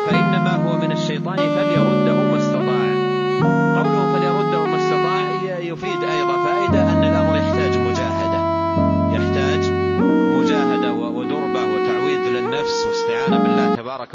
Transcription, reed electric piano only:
0, 0, Header, 1, 2, 480
1, 0, Start_track
1, 0, Tempo, 821918
1, 67, Time_signature, 4, 2, 24, 8
1, 8032, End_track
2, 0, Start_track
2, 0, Title_t, "Reed electric piano"
2, 0, Program_c, 0, 4
2, 0, Control_c, 0, 64, 127
2, 61, Note_on_c, 0, 53, 62
2, 68, Note_on_c, 0, 56, 51
2, 74, Control_c, 0, 64, 0
2, 75, Note_on_c, 0, 59, 53
2, 83, Note_on_c, 0, 51, 50
2, 92, Note_on_c, 0, 65, 68
2, 176, Control_c, 0, 64, 127
2, 1005, Note_off_c, 0, 53, 0
2, 1008, Note_off_c, 0, 56, 0
2, 1012, Note_off_c, 0, 59, 0
2, 1016, Note_off_c, 0, 51, 0
2, 1020, Note_off_c, 0, 65, 0
2, 1023, Note_on_c, 0, 50, 55
2, 1031, Note_on_c, 0, 56, 57
2, 1035, Control_c, 0, 64, 0
2, 1039, Note_on_c, 0, 58, 52
2, 1047, Note_on_c, 0, 73, 50
2, 1053, Note_on_c, 0, 64, 47
2, 1081, Note_off_c, 0, 64, 0
2, 1091, Note_on_c, 0, 66, 64
2, 1152, Control_c, 0, 64, 127
2, 1966, Note_off_c, 0, 50, 0
2, 1970, Note_off_c, 0, 56, 0
2, 1974, Note_off_c, 0, 58, 0
2, 1978, Note_off_c, 0, 73, 0
2, 1981, Note_on_c, 0, 51, 55
2, 1990, Note_on_c, 0, 53, 44
2, 1995, Control_c, 0, 64, 0
2, 1998, Note_on_c, 0, 58, 52
2, 2000, Note_off_c, 0, 66, 0
2, 2006, Note_on_c, 0, 61, 48
2, 2011, Note_on_c, 0, 77, 64
2, 2028, Note_on_c, 0, 54, 54
2, 2030, Note_off_c, 0, 53, 0
2, 2088, Control_c, 0, 64, 127
2, 3881, Note_off_c, 0, 51, 0
2, 3889, Note_off_c, 0, 58, 0
2, 3893, Note_off_c, 0, 61, 0
2, 3896, Note_off_c, 0, 77, 0
2, 3901, Note_on_c, 0, 42, 58
2, 3904, Note_off_c, 0, 54, 0
2, 3907, Note_on_c, 0, 52, 51
2, 3913, Control_c, 0, 64, 0
2, 3913, Note_on_c, 0, 56, 49
2, 3920, Note_on_c, 0, 58, 47
2, 3924, Note_on_c, 0, 61, 55
2, 3930, Note_on_c, 0, 75, 66
2, 4030, Control_c, 0, 64, 127
2, 5081, Note_off_c, 0, 42, 0
2, 5084, Note_off_c, 0, 52, 0
2, 5087, Note_off_c, 0, 56, 0
2, 5090, Note_off_c, 0, 58, 0
2, 5092, Note_off_c, 0, 61, 0
2, 5095, Note_off_c, 0, 75, 0
2, 5112, Note_on_c, 0, 42, 44
2, 5114, Note_on_c, 0, 52, 38
2, 5118, Note_on_c, 0, 56, 39
2, 5121, Note_on_c, 0, 58, 40
2, 5124, Note_on_c, 0, 61, 41
2, 5126, Note_on_c, 0, 75, 49
2, 5825, Note_on_c, 0, 54, 58
2, 5826, Note_off_c, 0, 58, 0
2, 5830, Note_off_c, 0, 42, 0
2, 5830, Note_off_c, 0, 52, 0
2, 5832, Note_off_c, 0, 56, 0
2, 5833, Note_on_c, 0, 58, 47
2, 5835, Note_off_c, 0, 61, 0
2, 5835, Control_c, 0, 64, 0
2, 5836, Note_off_c, 0, 75, 0
2, 5838, Note_on_c, 0, 59, 52
2, 5846, Note_on_c, 0, 61, 52
2, 5853, Note_on_c, 0, 62, 48
2, 5881, Note_off_c, 0, 62, 0
2, 5892, Note_on_c, 0, 63, 64
2, 5934, Control_c, 0, 64, 127
2, 7722, Note_off_c, 0, 54, 0
2, 7726, Note_off_c, 0, 58, 0
2, 7729, Note_off_c, 0, 59, 0
2, 7733, Note_off_c, 0, 61, 0
2, 7750, Note_on_c, 0, 54, 58
2, 7754, Control_c, 0, 64, 0
2, 7756, Note_off_c, 0, 63, 0
2, 7757, Note_on_c, 0, 56, 52
2, 7764, Note_on_c, 0, 58, 49
2, 7771, Note_on_c, 0, 61, 38
2, 7779, Note_on_c, 0, 77, 66
2, 7800, Note_off_c, 0, 61, 0
2, 7811, Note_on_c, 0, 62, 55
2, 7851, Control_c, 0, 64, 127
2, 8032, Note_off_c, 0, 54, 0
2, 8032, Note_off_c, 0, 56, 0
2, 8032, Note_off_c, 0, 58, 0
2, 8032, Note_off_c, 0, 62, 0
2, 8032, Note_off_c, 0, 77, 0
2, 8032, End_track
0, 0, End_of_file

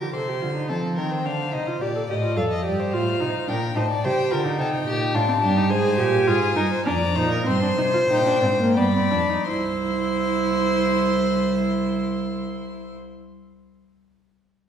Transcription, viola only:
0, 0, Header, 1, 2, 480
1, 0, Start_track
1, 0, Tempo, 556586
1, 600, Time_signature, 3, 2, 24, 8
1, 4920, Tempo, 587084
1, 6360, Tempo, 650759
1, 7320, Tempo, 711744
1, 7800, Tempo, 733496
1, 11203, End_track
2, 0, Start_track
2, 0, Title_t, "Viola"
2, 0, Program_c, 0, 41
2, 8, Note_on_c, 0, 67, 55
2, 55, Note_off_c, 0, 67, 0
2, 123, Note_on_c, 0, 69, 56
2, 242, Note_on_c, 0, 67, 52
2, 255, Note_off_c, 0, 69, 0
2, 360, Note_on_c, 0, 65, 54
2, 373, Note_off_c, 0, 67, 0
2, 473, Note_off_c, 0, 65, 0
2, 479, Note_on_c, 0, 63, 56
2, 597, Note_on_c, 0, 60, 59
2, 610, Note_off_c, 0, 63, 0
2, 1084, Note_on_c, 0, 62, 62
2, 1097, Note_off_c, 0, 60, 0
2, 1320, Note_off_c, 0, 62, 0
2, 1326, Note_on_c, 0, 63, 60
2, 1446, Note_on_c, 0, 65, 62
2, 1459, Note_off_c, 0, 63, 0
2, 1567, Note_on_c, 0, 67, 61
2, 1580, Note_off_c, 0, 65, 0
2, 1682, Note_off_c, 0, 67, 0
2, 1687, Note_on_c, 0, 69, 55
2, 1736, Note_off_c, 0, 69, 0
2, 1809, Note_on_c, 0, 67, 63
2, 1857, Note_off_c, 0, 67, 0
2, 1928, Note_on_c, 0, 65, 64
2, 2042, Note_on_c, 0, 69, 74
2, 2055, Note_off_c, 0, 65, 0
2, 2282, Note_off_c, 0, 69, 0
2, 2287, Note_on_c, 0, 67, 70
2, 2531, Note_on_c, 0, 65, 79
2, 2544, Note_off_c, 0, 67, 0
2, 2765, Note_on_c, 0, 63, 70
2, 2778, Note_off_c, 0, 65, 0
2, 2998, Note_off_c, 0, 63, 0
2, 3003, Note_on_c, 0, 62, 71
2, 3072, Note_off_c, 0, 62, 0
2, 3241, Note_on_c, 0, 63, 77
2, 3310, Note_off_c, 0, 63, 0
2, 3484, Note_on_c, 0, 67, 75
2, 3719, Note_on_c, 0, 65, 69
2, 3732, Note_off_c, 0, 67, 0
2, 3840, Note_on_c, 0, 63, 75
2, 3853, Note_off_c, 0, 65, 0
2, 4436, Note_on_c, 0, 62, 75
2, 4449, Note_off_c, 0, 63, 0
2, 4559, Note_on_c, 0, 60, 68
2, 4572, Note_off_c, 0, 62, 0
2, 4679, Note_off_c, 0, 60, 0
2, 4683, Note_on_c, 0, 62, 80
2, 4801, Note_on_c, 0, 63, 72
2, 4814, Note_off_c, 0, 62, 0
2, 4919, Note_off_c, 0, 63, 0
2, 4924, Note_on_c, 0, 68, 93
2, 5148, Note_off_c, 0, 68, 0
2, 5154, Note_on_c, 0, 67, 94
2, 5384, Note_on_c, 0, 65, 101
2, 5396, Note_off_c, 0, 67, 0
2, 5619, Note_off_c, 0, 65, 0
2, 5624, Note_on_c, 0, 63, 84
2, 5689, Note_off_c, 0, 63, 0
2, 5865, Note_on_c, 0, 62, 90
2, 5930, Note_off_c, 0, 62, 0
2, 6110, Note_on_c, 0, 63, 88
2, 6356, Note_off_c, 0, 63, 0
2, 6360, Note_on_c, 0, 60, 83
2, 6468, Note_off_c, 0, 60, 0
2, 6472, Note_on_c, 0, 62, 73
2, 6519, Note_off_c, 0, 62, 0
2, 6590, Note_on_c, 0, 63, 75
2, 6637, Note_off_c, 0, 63, 0
2, 6707, Note_on_c, 0, 65, 73
2, 6755, Note_off_c, 0, 65, 0
2, 6828, Note_on_c, 0, 63, 81
2, 6942, Note_off_c, 0, 63, 0
2, 6946, Note_on_c, 0, 62, 72
2, 7063, Note_off_c, 0, 62, 0
2, 7067, Note_on_c, 0, 60, 69
2, 7118, Note_off_c, 0, 60, 0
2, 7196, Note_on_c, 0, 58, 76
2, 7315, Note_off_c, 0, 58, 0
2, 7319, Note_on_c, 0, 59, 71
2, 7367, Note_off_c, 0, 59, 0
2, 7437, Note_on_c, 0, 60, 67
2, 7556, Note_on_c, 0, 62, 69
2, 7566, Note_off_c, 0, 60, 0
2, 7677, Note_on_c, 0, 63, 72
2, 7687, Note_off_c, 0, 62, 0
2, 7800, Note_off_c, 0, 63, 0
2, 7804, Note_on_c, 0, 64, 86
2, 10077, Note_off_c, 0, 64, 0
2, 11203, End_track
0, 0, End_of_file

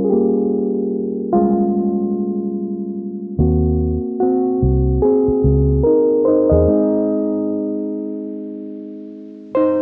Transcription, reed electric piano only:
0, 0, Header, 1, 2, 480
1, 0, Start_track
1, 0, Tempo, 821918
1, 54, Time_signature, 4, 2, 24, 8
1, 5733, End_track
2, 0, Start_track
2, 0, Title_t, "Reed electric piano"
2, 0, Program_c, 0, 4
2, 0, Control_c, 0, 64, 127
2, 0, Note_on_c, 0, 55, 51
2, 0, Note_on_c, 0, 61, 46
2, 0, Note_on_c, 0, 65, 58
2, 0, Note_on_c, 0, 70, 92
2, 24, Note_on_c, 0, 68, 55
2, 57, Note_on_c, 0, 67, 74
2, 68, Note_on_c, 0, 58, 62
2, 156, Note_off_c, 0, 55, 0
2, 157, Note_off_c, 0, 61, 0
2, 160, Note_off_c, 0, 65, 0
2, 512, Note_off_c, 0, 67, 0
2, 518, Note_off_c, 0, 58, 0
2, 775, Note_on_c, 0, 65, 96
2, 781, Note_on_c, 0, 55, 49
2, 783, Note_on_c, 0, 61, 42
2, 789, Note_on_c, 0, 56, 84
2, 994, Note_off_c, 0, 55, 0
2, 995, Note_off_c, 0, 61, 0
2, 997, Note_off_c, 0, 65, 0
2, 1718, Note_off_c, 0, 56, 0
2, 1978, Note_on_c, 0, 58, 50
2, 1980, Control_c, 0, 64, 0
2, 1982, Note_off_c, 0, 68, 0
2, 1982, Note_on_c, 0, 60, 45
2, 1985, Note_off_c, 0, 70, 0
2, 1987, Note_on_c, 0, 66, 59
2, 2066, Control_c, 0, 64, 127
2, 2446, Note_off_c, 0, 66, 0
2, 2453, Note_on_c, 0, 66, 80
2, 2460, Note_off_c, 0, 60, 0
2, 2467, Note_on_c, 0, 60, 62
2, 2673, Note_off_c, 0, 58, 0
2, 2917, Note_off_c, 0, 60, 0
2, 2932, Note_on_c, 0, 68, 90
2, 2947, Note_on_c, 0, 60, 65
2, 2948, Note_off_c, 0, 66, 0
2, 3389, Note_off_c, 0, 68, 0
2, 3397, Note_off_c, 0, 60, 0
2, 3408, Note_on_c, 0, 70, 81
2, 3425, Note_on_c, 0, 63, 63
2, 3643, Note_off_c, 0, 63, 0
2, 3650, Note_on_c, 0, 72, 94
2, 3658, Note_off_c, 0, 70, 0
2, 3668, Note_on_c, 0, 63, 71
2, 3787, Note_off_c, 0, 72, 0
2, 3793, Note_on_c, 0, 75, 79
2, 3796, Note_off_c, 0, 63, 0
2, 3810, Note_on_c, 0, 68, 64
2, 3898, Note_on_c, 0, 56, 52
2, 3902, Control_c, 0, 64, 0
2, 3902, Note_on_c, 0, 60, 47
2, 3905, Note_on_c, 0, 63, 57
2, 3988, Control_c, 0, 64, 127
2, 5547, Note_off_c, 0, 75, 0
2, 5556, Note_off_c, 0, 68, 0
2, 5578, Note_on_c, 0, 72, 90
2, 5581, Note_off_c, 0, 63, 0
2, 5588, Note_on_c, 0, 63, 71
2, 5685, Note_off_c, 0, 72, 0
2, 5693, Note_off_c, 0, 63, 0
2, 5733, Note_off_c, 0, 56, 0
2, 5733, Note_off_c, 0, 60, 0
2, 5733, End_track
0, 0, End_of_file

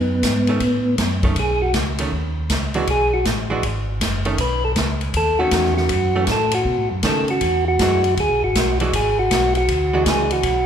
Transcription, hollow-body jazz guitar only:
0, 0, Header, 1, 2, 480
1, 0, Start_track
1, 0, Tempo, 378072
1, 1736, Time_signature, 4, 2, 24, 8
1, 13524, End_track
2, 0, Start_track
2, 0, Title_t, "Hollow-body jazz guitar"
2, 0, Program_c, 0, 26
2, 615, Note_on_c, 0, 51, 52
2, 629, Note_on_c, 0, 57, 59
2, 634, Note_on_c, 0, 61, 63
2, 761, Note_off_c, 0, 51, 0
2, 768, Note_off_c, 0, 57, 0
2, 771, Note_off_c, 0, 61, 0
2, 1570, Note_on_c, 0, 51, 47
2, 1578, Note_on_c, 0, 57, 55
2, 1587, Note_on_c, 0, 61, 59
2, 1719, Note_off_c, 0, 51, 0
2, 1723, Note_off_c, 0, 57, 0
2, 1728, Note_off_c, 0, 61, 0
2, 2533, Note_on_c, 0, 51, 51
2, 2541, Note_on_c, 0, 57, 48
2, 2551, Note_on_c, 0, 61, 58
2, 2680, Note_off_c, 0, 51, 0
2, 2685, Note_off_c, 0, 57, 0
2, 2689, Note_off_c, 0, 61, 0
2, 3492, Note_on_c, 0, 52, 56
2, 3493, Note_on_c, 0, 56, 62
2, 3502, Note_on_c, 0, 62, 63
2, 3502, Note_on_c, 0, 66, 66
2, 3640, Note_off_c, 0, 52, 0
2, 3641, Note_off_c, 0, 56, 0
2, 3645, Note_off_c, 0, 62, 0
2, 3645, Note_off_c, 0, 66, 0
2, 4444, Note_on_c, 0, 52, 48
2, 4448, Note_on_c, 0, 56, 61
2, 4463, Note_on_c, 0, 62, 63
2, 4466, Note_on_c, 0, 66, 59
2, 4596, Note_off_c, 0, 52, 0
2, 4598, Note_off_c, 0, 56, 0
2, 4605, Note_off_c, 0, 62, 0
2, 4607, Note_off_c, 0, 66, 0
2, 5404, Note_on_c, 0, 51, 58
2, 5409, Note_on_c, 0, 57, 60
2, 5413, Note_on_c, 0, 61, 59
2, 5556, Note_off_c, 0, 51, 0
2, 5559, Note_off_c, 0, 57, 0
2, 5561, Note_off_c, 0, 61, 0
2, 6849, Note_on_c, 0, 51, 60
2, 6856, Note_on_c, 0, 57, 65
2, 6867, Note_on_c, 0, 61, 65
2, 7462, Note_off_c, 0, 51, 0
2, 7465, Note_off_c, 0, 57, 0
2, 7471, Note_off_c, 0, 61, 0
2, 7812, Note_on_c, 0, 52, 46
2, 7819, Note_on_c, 0, 57, 59
2, 7829, Note_on_c, 0, 61, 60
2, 7960, Note_off_c, 0, 52, 0
2, 7963, Note_off_c, 0, 57, 0
2, 7969, Note_off_c, 0, 61, 0
2, 8939, Note_on_c, 0, 51, 57
2, 8950, Note_on_c, 0, 57, 49
2, 8957, Note_on_c, 0, 61, 58
2, 9221, Note_off_c, 0, 51, 0
2, 9226, Note_off_c, 0, 57, 0
2, 9230, Note_off_c, 0, 61, 0
2, 9917, Note_on_c, 0, 56, 50
2, 9918, Note_on_c, 0, 52, 43
2, 9926, Note_on_c, 0, 62, 48
2, 9930, Note_on_c, 0, 66, 55
2, 10190, Note_off_c, 0, 52, 0
2, 10190, Note_off_c, 0, 56, 0
2, 10194, Note_off_c, 0, 62, 0
2, 10196, Note_off_c, 0, 66, 0
2, 11185, Note_on_c, 0, 52, 57
2, 11190, Note_on_c, 0, 62, 59
2, 11193, Note_on_c, 0, 56, 53
2, 11201, Note_on_c, 0, 66, 62
2, 11326, Note_off_c, 0, 52, 0
2, 11329, Note_off_c, 0, 62, 0
2, 11331, Note_off_c, 0, 56, 0
2, 11335, Note_off_c, 0, 66, 0
2, 12612, Note_on_c, 0, 52, 57
2, 12619, Note_on_c, 0, 56, 59
2, 12629, Note_on_c, 0, 62, 58
2, 12630, Note_on_c, 0, 66, 60
2, 13223, Note_off_c, 0, 52, 0
2, 13226, Note_off_c, 0, 56, 0
2, 13231, Note_off_c, 0, 62, 0
2, 13232, Note_off_c, 0, 66, 0
2, 13524, End_track
0, 0, End_of_file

